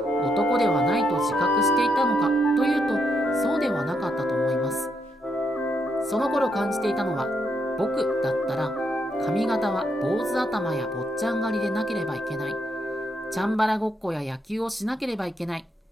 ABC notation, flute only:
X:1
M:2/4
L:1/16
Q:1/4=92
K:C
V:1 name="Flute"
f6 a c' | b6- b a | g2 e4 d2 | c6 z2 |
e6 a2 | g2 f2 e4 | c6 g2 | f2 e2 d4 |
c8- | c8 |]